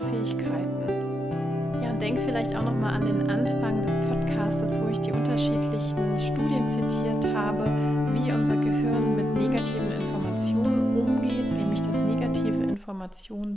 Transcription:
\new Staff \with { instrumentName = "Nylon-string guitar" } { \time 6/8 \key c \lydian \tempo 4. = 47 c8 d'8 g'8 e8 d'8 g'8 | c8 d'8 g'8 e8 d'8 g'8 | d8 d'8 fis'8 a8 d'8 fis'8 | d8 c'16 d'16 fis'8 a8 c'16 d'16 e'16 fis'16 |
a,8 c'8 d'16 e'16 e8 c'8 e'8 | }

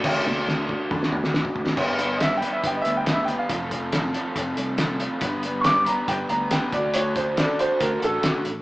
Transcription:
<<
  \new Staff \with { instrumentName = "Upright piano" } { \time 4/4 \key g \major \tempo 4 = 139 r1 | r4 \tuplet 3/2 { <ees'' e''>8 g''8 e''8 g''8 <ees'' e''>8 g''8 <ees'' e''>8 g''8 f''8~ } | f''4. r2 r8 | r4 <cis''' d'''>8 bes''8 g''8 bes''8 g''8 d''8 |
cis''8 c''8 d''8 c''8 bes'8 a'8 r4 | }
  \new Staff \with { instrumentName = "Overdriven electric guitar" } { \time 4/4 \key g \major <d d' fis' a'>1 | <g b d' b'>4. <g b d' b'>4. <g b d' b'>4 | <f a c' f' a'>4. <f a c' f' a'>4. <f a c' f' a'>4 | <g b d' b'>4. <g b d' b'>4. <g b d' b'>8 <d d' fis' a'>8~ |
<d d' fis' a'>4 <d d' fis' a'>4. <d d' fis' a'>4 r8 | }
  \new Staff \with { instrumentName = "Steel-string acoustic guitar" } { \time 4/4 \key g \major <d e a d' fis' d''>8 <a d' fis' d''>8 <a d' fis' d''>8 <a d' fis' d''>8 <d e a d' fis' d''>8 <a d' fis' d''>8 <a d' fis' d''>8 <a d' fis' d''>8 | <g, d g b d' b'>8 <g b d' b'>8 <g, d g b d' b'>8 <g b d' b'>8 <g b d' b'>8 <g b d' b'>8 <g, d g b d' b'>8 <g b d' b'>8 | <f c' f' a'>8 <c' f' a'>8 <f c' f' a'>8 <c' f' a'>8 <f c' f' a'>8 <c' f' a'>8 <f c' f' a'>8 <c' f' a'>8 | <g, d g b d' b'>8 <g b d' b'>8 <g, d g b d' b'>8 <g b d' b'>8 <g b d' b'>8 <g b d' b'>8 <g, d g b d' b'>8 <d' fis' a'>8 |
<d a d' fis' a'>8 <d' fis' a'>8 <d a d' fis' a'>8 <d' fis' a'>8 <a d' fis' a'>8 <d' fis' a'>8 <d a d' fis' a'>8 <d' fis' a'>8 | }
  \new Staff \with { instrumentName = "Fingered electric bass" } { \clef bass \time 4/4 \key g \major d,8 d,4. d,8 d,4 d,8 | g,,2 g,,8 d,4. | f,,2 f,,8 c,4. | g,,2 g,,8 d,4 d,8~ |
d,4. r8 d,8 a,,8 b,,8 a,,8 | }
  \new DrumStaff \with { instrumentName = "Drums" } \drummode { \time 4/4 <cymc bd sn>8 tommh8 sn8 bd8 <bd toml>16 sn16 toml16 sn16 sn16 bd16 bd16 sn16 | <cymc bd>8 hh8 <hh sn>8 hh8 <hh bd>8 hh8 <hh sn>8 hh8 | <hh bd>8 <hh bd>8 <hh sn>8 hh8 <hh bd>8 hh8 <hh sn>8 hh8 | <hh bd>8 hh8 <hh sn>8 hh8 <hh bd>8 hh8 <hh sn>8 <hh bd>8 |
hh8 <hh bd>8 <hh sn>8 hh8 <hh bd>8 hh8 <hh sn>8 hh8 | }
>>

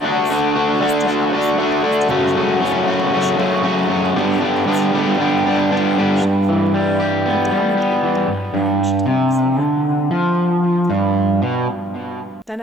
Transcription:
\new Staff \with { instrumentName = "Distorted electric guitar" } { \time 4/4 \key g \lydian \tempo 4 = 116 <d a d' fis'>8 <d a d' fis'>8 <d a d' fis'>8 <d a d' fis'>8 <d a d' fis'>8 <d a d' fis'>8 <d a d' fis'>8 <d a d' fis'>8 | <fis, cis fis a cis' fis'>8 <fis, cis fis a cis' fis'>8 <fis, cis fis a cis' fis'>8 <fis, cis fis a cis' fis'>8 <fis, cis fis a cis' fis'>8 <fis, cis fis a cis' fis'>8 <fis, cis fis a cis' fis'>8 <fis, cis fis a cis' fis'>8 | <g, d g b d' g'>8 <g, d g b d' g'>8 <g, d g b d' g'>8 <g, d g b d' g'>8 <g, d g b d' g'>8 <g, d g b d' g'>8 <g, d g b d' g'>8 <g, d g b d' g'>8 | g,8 e8 g8 g'8 b8 g8 b8 e8 |
g,8 g,4 c4 d4 f8~ | f4 g,4 b,8 r4. | }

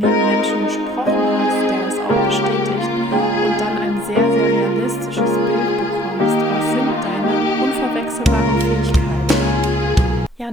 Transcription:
<<
  \new Staff \with { instrumentName = "String section" } { \time 6/8 \key f \minor \tempo 4. = 58 << { bes'4 r8 aes'4. | g'4 f'8 aes'4 r8 | bes'4 r8 aes'4. | g'4 f'8 g'4 r8 |
bes'4 r8 aes'4. | } \\ { ees'4. <c' ees'>4. | bes4. f'4. | f'4. f'4. | <bes ees'>4. <bes ees'>4. |
f'4. f'4. | } >> }
  \new Staff \with { instrumentName = "Grand piano" } { \time 6/8 \key f \minor <aes c' ees' f' c''>4~ <aes c' ees' f' c''>16 r16 <aes c' ees' f' ees''>4~ <aes c' ees' f' ees''>16 r16 | <aes bes des' fes' f' bes'>4~ <aes bes des' fes' f' bes'>16 r16 <aes bes des' ees' f' g''>4~ <aes bes des' ees' f' g''>16 r16 | <aes bes des' f' bes'>4~ <aes bes des' f' bes'>16 r16 <aes bes des' f' bes'>4~ <aes bes des' f' bes'>16 r16 | <bes ees' g'>4~ <bes ees' g'>16 r16 <bes ees' g'>4~ <bes ees' g'>16 r16 |
<aes bes des' f' bes'>4~ <aes bes des' f' bes'>16 r16 <aes bes des' f' des''>4~ <aes bes des' f' des''>16 r16 | }
  \new Staff \with { instrumentName = "Grand piano" } { \clef bass \time 6/8 \key f \minor r2. | des4. r4. | des4. r4. | ees4. r4. |
des4. r4. | }
  \new Staff \with { instrumentName = "Fingered electric bass" } { \clef bass \time 6/8 \key f \minor r2. | r2. | r2. | r2. |
des,2~ des,8 ces,8 | }
  \new DrumStaff \with { instrumentName = "Drums" } \drummode { \time 6/8 r4. r4. | r4. r4. | r4. r4. | r4. r4. |
<bd cymr>8 cymr8 <bd cymr>8 <cymr sn>8 cymr8 <bd cymr>8 | }
>>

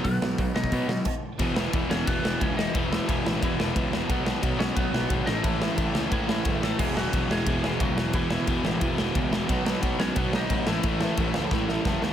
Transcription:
<<
  \new Staff \with { instrumentName = "Lead electric guitar" } { \time 4/4 \key b \mixolydian \tempo 4 = 178 <b b'>4. <dis' dis''>2 r8 | r4. <cis' cis''>8 <b b'>4 <cis' cis''>8 <dis' dis''>8 | <e e'>4 <e e'>4 <e e'>4. r8 | r4. <cis' cis''>8 <b b'>4. <dis' dis''>8 |
<e e'>2 <e e'>8 <e e'>4 <a a'>8 | <gis gis'>8 <fis fis'>4 <gis gis'>4 <gis gis'>8 <fis fis'>4 | <e e'>8 <e e'>2 r4. | r4. <cis' cis''>8 <b b'>8 <dis' dis''>4 <e e'>8~ |
<e e'>2. r4 | }
  \new Staff \with { instrumentName = "Distorted electric guitar" } { \clef bass \time 4/4 \key b \mixolydian <b, fis b>4. <b, fis b>4. r4 | <e, b, e>1 | <e, b, e>1 | <b, fis b>2.~ <b, fis b>8 <a, e a>8~ |
<a, e a>2.~ <a, e a>8 r8 | <e, b, e>1 | <e, b, e>1 | <b, fis b>2.~ <b, fis b>8 <a, e a>8~ |
<a, e a>2.~ <a, e a>8 r8 | }
  \new Staff \with { instrumentName = "Overdriven electric guitar" } { \clef bass \time 4/4 \key b \mixolydian <b, fis>8 <b, fis>8 <b, fis>8 <b, fis>8 <b, fis b>8 <b, fis>8 r4 | <e, b, e>8 <e, b, e>8 <e, b, e>8 <e, b, e>8 <e, b, e>8 <e, b, e>8 <e, b, e>8 <e, b, e>8 | <e, b, e>8 <e, b, e>8 <e, b, e>8 <e, b, e>8 <e, b, e>8 <e, b, e>8 <e, b, e>8 <e, b, e>8 | <b, fis b>8 <b, fis b>8 <b, fis b>8 <b, fis b>8 <b, fis b>8 <b, fis b>8 <b, fis b>8 <a, e a>8 |
<a, e a>8 <a, e a>8 <a, e a>8 <a, e a>8 <a, e a>8 <a, e a>8 <a, e a>8 <a, e a>8 | <e, b, e>8 <e, b, e>8 <e, b, e>8 <e, b, e>8 <e, b, e>8 <e, b, e>8 <e, b, e>8 <e, b, e>8 | <e, b, e>8 <e, b, e>8 <e, b, e>8 <e, b, e>8 <e, b, e>8 <e, b, e>8 <e, b, e>8 <e, b, e>8 | <b, fis b>8 <b, fis b>8 <b, fis b>8 <b, fis b>8 <b, fis b>8 <b, fis b>8 <b, fis b>8 <a, e a>8 |
<a, e a>8 <a, e a>8 <a, e a>8 <a, e a>8 <a, e a>8 <a, e a>8 <a, e a>8 <a, e a>8 | }
  \new Staff \with { instrumentName = "Picked electric bass" } { \clef bass \time 4/4 \key b \mixolydian b,,8 b,,8 b,,8 b,,8 b,8 b,8 r4 | e,,8 e,,8 e,,8 e,,8 e,,8 e,,8 cis,8 e,,8 | e,,4 e,,8 a,,8 e,,8 e,,8 cis,8 e,,8 | b,,8 b,,8 b,,8 b,,8 b,,8 b,,8 gis,,8 a,,8 |
a,,4 a,,8 cis,8 a,,8 a,,8 fis,,8 a,,8 | e,,8 e,,8 e,,8 e,,8 e,,8 e,,8 cis,8 e,,8 | e,,4 e,,8 a,,8 e,,8 e,,8 cis,8 e,,8 | b,,8 b,,8 b,,8 b,,8 b,,8 b,,8 a,,8 a,,8 |
a,,4 a,,8 cis,8 a,,8 a,,8 fis,,8 dis,8 | }
  \new DrumStaff \with { instrumentName = "Drums" } \drummode { \time 4/4 <hho bd>8 sn8 <hho bd>8 sn16 bd16 <hho bd>8 sn8 <cymc bd>4 | <bd cymr>8 sn8 <bd cymr>8 sn8 <bd cymr>8 sn8 <bd cymr>8 sn8 | <bd cymr>8 sn8 <bd cymr>8 sn8 <bd cymr>8 sn8 <bd cymr>8 sn8 | <bd cymr>8 sn8 <bd cymr>8 sn8 <bd cymr>8 sn8 <bd cymr>8 sn8 |
<bd cymr>8 sn8 <bd cymr>8 sn8 <bd cymr>8 sn8 <bd cymr>8 sn8 | <cymc bd>8 sn8 <bd cymr>8 sn8 <bd cymr>8 sn8 <bd cymr>8 sn8 | <bd cymr>8 sn8 <bd cymr>8 sn8 <bd cymr>8 sn8 <bd cymr>8 sn8 | <bd cymr>8 sn8 <bd cymr>8 sn8 <bd cymr>8 sn8 <bd cymr>8 sn8 |
<bd cymr>8 sn8 <bd cymr>8 sn8 <bd sn>8 sn8 <bd sn>8 sn8 | }
>>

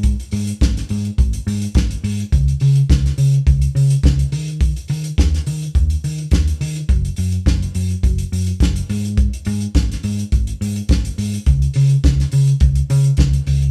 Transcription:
<<
  \new Staff \with { instrumentName = "Fingered electric bass" } { \clef bass \time 4/4 \key gis \minor \tempo 4 = 105 gis,8 gis,8 gis,,8 gis,8 gis,,8 gis,8 gis,,8 gis,8 | cis,8 cis8 cis,8 cis8 cis,8 cis8 cis,8 dis8~ | dis8 dis8 dis,8 dis8 dis,8 dis8 dis,8 dis8 | fis,,8 fis,8 fis,,8 fis,8 fis,,8 fis,8 fis,,8 gis,8~ |
gis,8 gis,8 gis,,8 gis,8 gis,,8 gis,8 gis,,8 gis,8 | cis,8 cis8 cis,8 cis8 cis,8 cis8 cis,8 cis,8 | }
  \new DrumStaff \with { instrumentName = "Drums" } \drummode { \time 4/4 <hh bd>16 hh16 hho16 hh16 <hh bd sn>16 <hh sn>16 hho16 hh16 <hh bd>16 hh16 hho16 hh16 <hh bd sn>16 hh16 hho16 hh16 | <hh bd>16 hh16 hho16 hh16 <hh bd sn>16 <hh sn>16 hho16 hh16 <hh bd>16 hh16 hho16 hh16 <hh bd sn>16 hh16 hho16 hh16 | <hh bd>16 hh16 hho16 hh16 <hh bd sn>16 <hh sn>16 hho16 hh16 <hh bd>16 hh16 hho16 hh16 <hh bd sn>16 hh16 hho16 hh16 | <hh bd>16 hh16 hho16 hh16 <hh bd sn>16 hh16 hho16 hh16 <hh bd>16 hh16 hho16 hh16 <hh bd sn>16 hh16 hho16 hh16 |
<hh bd>16 hh16 hho16 hh16 <hh bd sn>16 <hh sn>16 hho16 hh16 <hh bd>16 hh16 hho16 hh16 <hh bd sn>16 hh16 hho16 hh16 | <hh bd>16 hh16 hho16 hh16 <hh bd sn>16 <hh sn>16 hho16 hh16 <hh bd>16 hh16 hho16 hh16 <hh bd sn>16 hh16 hho16 hh16 | }
>>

